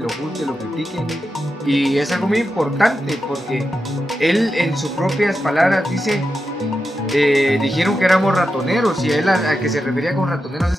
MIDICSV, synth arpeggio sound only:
0, 0, Header, 1, 2, 480
1, 0, Start_track
1, 0, Tempo, 500000
1, 578, Time_signature, 4, 2, 24, 8
1, 10315, End_track
2, 0, Start_track
2, 0, Title_t, "Synth arpeggio sound"
2, 0, Program_c, 0, 84
2, 100, Note_on_c, 0, 71, 84
2, 187, Note_off_c, 0, 71, 0
2, 220, Note_on_c, 0, 71, 79
2, 277, Note_off_c, 0, 71, 0
2, 340, Note_on_c, 0, 74, 79
2, 427, Note_off_c, 0, 74, 0
2, 461, Note_on_c, 0, 78, 78
2, 518, Note_off_c, 0, 78, 0
2, 580, Note_on_c, 0, 73, 78
2, 638, Note_off_c, 0, 73, 0
2, 700, Note_on_c, 0, 83, 100
2, 757, Note_off_c, 0, 83, 0
2, 819, Note_on_c, 0, 83, 75
2, 877, Note_off_c, 0, 83, 0
2, 940, Note_on_c, 0, 74, 75
2, 1026, Note_off_c, 0, 74, 0
2, 1058, Note_on_c, 0, 71, 93
2, 1117, Note_off_c, 0, 71, 0
2, 1179, Note_on_c, 0, 69, 98
2, 1214, Note_off_c, 0, 69, 0
2, 1298, Note_on_c, 0, 83, 103
2, 1357, Note_off_c, 0, 83, 0
2, 1418, Note_on_c, 0, 83, 74
2, 1476, Note_off_c, 0, 83, 0
2, 1537, Note_on_c, 0, 71, 78
2, 1573, Note_off_c, 0, 71, 0
2, 1659, Note_on_c, 0, 71, 81
2, 1717, Note_off_c, 0, 71, 0
2, 1777, Note_on_c, 0, 71, 77
2, 1866, Note_off_c, 0, 71, 0
2, 1898, Note_on_c, 0, 83, 74
2, 1956, Note_off_c, 0, 83, 0
2, 2018, Note_on_c, 0, 71, 85
2, 2077, Note_off_c, 0, 71, 0
2, 2138, Note_on_c, 0, 74, 98
2, 2196, Note_off_c, 0, 74, 0
2, 2258, Note_on_c, 0, 66, 100
2, 2347, Note_off_c, 0, 66, 0
2, 2379, Note_on_c, 0, 86, 76
2, 2437, Note_off_c, 0, 86, 0
2, 2498, Note_on_c, 0, 71, 81
2, 2557, Note_off_c, 0, 71, 0
2, 2618, Note_on_c, 0, 71, 75
2, 2676, Note_off_c, 0, 71, 0
2, 2737, Note_on_c, 0, 83, 76
2, 2796, Note_off_c, 0, 83, 0
2, 2858, Note_on_c, 0, 80, 74
2, 2916, Note_off_c, 0, 80, 0
2, 2978, Note_on_c, 0, 83, 80
2, 3037, Note_off_c, 0, 83, 0
2, 3100, Note_on_c, 0, 71, 75
2, 3157, Note_off_c, 0, 71, 0
2, 3218, Note_on_c, 0, 73, 75
2, 3306, Note_off_c, 0, 73, 0
2, 3338, Note_on_c, 0, 78, 97
2, 3396, Note_off_c, 0, 78, 0
2, 3457, Note_on_c, 0, 73, 85
2, 3516, Note_off_c, 0, 73, 0
2, 3579, Note_on_c, 0, 78, 101
2, 3666, Note_off_c, 0, 78, 0
2, 3697, Note_on_c, 0, 83, 75
2, 3756, Note_off_c, 0, 83, 0
2, 3818, Note_on_c, 0, 71, 77
2, 3905, Note_off_c, 0, 71, 0
2, 3936, Note_on_c, 0, 71, 83
2, 4026, Note_off_c, 0, 71, 0
2, 4059, Note_on_c, 0, 71, 76
2, 4117, Note_off_c, 0, 71, 0
2, 4177, Note_on_c, 0, 73, 77
2, 4266, Note_off_c, 0, 73, 0
2, 4300, Note_on_c, 0, 78, 76
2, 4357, Note_off_c, 0, 78, 0
2, 4418, Note_on_c, 0, 73, 84
2, 4477, Note_off_c, 0, 73, 0
2, 4539, Note_on_c, 0, 83, 106
2, 4597, Note_off_c, 0, 83, 0
2, 4657, Note_on_c, 0, 83, 74
2, 4716, Note_off_c, 0, 83, 0
2, 4778, Note_on_c, 0, 73, 79
2, 4865, Note_off_c, 0, 73, 0
2, 4895, Note_on_c, 0, 71, 99
2, 4956, Note_off_c, 0, 71, 0
2, 5018, Note_on_c, 0, 69, 101
2, 5053, Note_off_c, 0, 69, 0
2, 5136, Note_on_c, 0, 83, 99
2, 5196, Note_off_c, 0, 83, 0
2, 5258, Note_on_c, 0, 83, 77
2, 5316, Note_off_c, 0, 83, 0
2, 5377, Note_on_c, 0, 71, 84
2, 5413, Note_off_c, 0, 71, 0
2, 5498, Note_on_c, 0, 71, 80
2, 5556, Note_off_c, 0, 71, 0
2, 5616, Note_on_c, 0, 83, 78
2, 5676, Note_off_c, 0, 83, 0
2, 5737, Note_on_c, 0, 78, 102
2, 5825, Note_off_c, 0, 78, 0
2, 5857, Note_on_c, 0, 71, 85
2, 5946, Note_off_c, 0, 71, 0
2, 5978, Note_on_c, 0, 83, 101
2, 6036, Note_off_c, 0, 83, 0
2, 6096, Note_on_c, 0, 80, 78
2, 6156, Note_off_c, 0, 80, 0
2, 6218, Note_on_c, 0, 83, 76
2, 6253, Note_off_c, 0, 83, 0
2, 6337, Note_on_c, 0, 71, 83
2, 6396, Note_off_c, 0, 71, 0
2, 6458, Note_on_c, 0, 71, 76
2, 6516, Note_off_c, 0, 71, 0
2, 6576, Note_on_c, 0, 83, 77
2, 6636, Note_off_c, 0, 83, 0
2, 6698, Note_on_c, 0, 80, 79
2, 6756, Note_off_c, 0, 80, 0
2, 6816, Note_on_c, 0, 83, 78
2, 6876, Note_off_c, 0, 83, 0
2, 6937, Note_on_c, 0, 71, 78
2, 6996, Note_off_c, 0, 71, 0
2, 7056, Note_on_c, 0, 73, 76
2, 7146, Note_off_c, 0, 73, 0
2, 7179, Note_on_c, 0, 78, 99
2, 7237, Note_off_c, 0, 78, 0
2, 7298, Note_on_c, 0, 73, 82
2, 7357, Note_off_c, 0, 73, 0
2, 7419, Note_on_c, 0, 78, 104
2, 7505, Note_off_c, 0, 78, 0
2, 7536, Note_on_c, 0, 83, 74
2, 7596, Note_off_c, 0, 83, 0
2, 7658, Note_on_c, 0, 71, 77
2, 7745, Note_off_c, 0, 71, 0
2, 7776, Note_on_c, 0, 71, 81
2, 7866, Note_off_c, 0, 71, 0
2, 7899, Note_on_c, 0, 71, 79
2, 7957, Note_off_c, 0, 71, 0
2, 8018, Note_on_c, 0, 73, 78
2, 8106, Note_off_c, 0, 73, 0
2, 8138, Note_on_c, 0, 78, 81
2, 8196, Note_off_c, 0, 78, 0
2, 8257, Note_on_c, 0, 73, 80
2, 8316, Note_off_c, 0, 73, 0
2, 8379, Note_on_c, 0, 83, 104
2, 8437, Note_off_c, 0, 83, 0
2, 8498, Note_on_c, 0, 83, 78
2, 8557, Note_off_c, 0, 83, 0
2, 8620, Note_on_c, 0, 73, 77
2, 8706, Note_off_c, 0, 73, 0
2, 8738, Note_on_c, 0, 71, 96
2, 8797, Note_off_c, 0, 71, 0
2, 8860, Note_on_c, 0, 69, 101
2, 8894, Note_off_c, 0, 69, 0
2, 8978, Note_on_c, 0, 83, 98
2, 9037, Note_off_c, 0, 83, 0
2, 9099, Note_on_c, 0, 83, 78
2, 9157, Note_off_c, 0, 83, 0
2, 10178, Note_on_c, 0, 71, 83
2, 10178, Note_on_c, 0, 83, 57
2, 10237, Note_off_c, 0, 71, 0
2, 10237, Note_off_c, 0, 83, 0
2, 10315, End_track
0, 0, End_of_file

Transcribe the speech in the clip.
lo juzgue, lo critique. Y es algo muy importante porque él en sus propias palabras dice, eh, dijeron que éramos ratoneros y él a, que se refería con ratoneros es